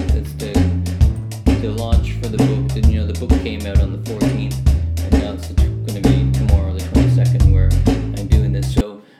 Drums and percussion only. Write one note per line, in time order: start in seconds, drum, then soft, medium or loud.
0.09 kick medium
0.09 closed hi-hat medium
0.40 snare soft
0.40 closed hi-hat medium
0.55 snare loud
0.55 closed hi-hat medium
0.86 snare soft
0.86 closed hi-hat medium
1.01 kick loud
1.01 closed hi-hat medium
1.32 closed hi-hat medium
1.46 kick medium
1.46 snare loud
1.46 closed hi-hat medium
1.78 closed hi-hat medium
1.92 kick medium
1.92 closed hi-hat medium
2.24 closed hi-hat medium
2.39 snare loud
2.39 closed hi-hat medium
2.69 closed hi-hat medium
2.83 kick medium
2.83 closed hi-hat medium
3.15 closed hi-hat medium
3.30 kick medium
3.30 snare loud
3.30 closed hi-hat medium
3.60 closed hi-hat medium
3.75 kick loud
3.75 closed hi-hat medium
4.06 snare soft
4.06 closed hi-hat medium
4.21 snare loud
4.21 closed hi-hat medium
4.51 closed hi-hat medium
4.66 kick loud
4.66 snare soft
4.66 closed hi-hat medium
4.97 snare soft
4.97 closed hi-hat medium
5.12 kick medium
5.12 snare loud
5.12 closed hi-hat medium
5.43 closed hi-hat medium
5.58 kick loud
5.58 closed hi-hat medium
5.89 closed hi-hat medium
6.04 snare loud
6.04 closed hi-hat medium
6.34 snare soft
6.34 closed hi-hat medium
6.49 kick loud
6.49 snare soft
6.49 closed hi-hat medium
6.79 snare soft
6.79 closed hi-hat medium
6.95 kick medium
6.95 snare loud
6.95 closed hi-hat medium
7.25 closed hi-hat medium
7.40 kick medium
7.40 closed hi-hat medium
7.71 snare soft
7.71 closed hi-hat medium
7.86 snare loud
7.86 closed hi-hat medium
8.17 closed hi-hat medium
8.32 kick loud
8.32 closed hi-hat medium
8.63 closed hi-hat medium
8.77 kick medium
8.77 closed hi-hat medium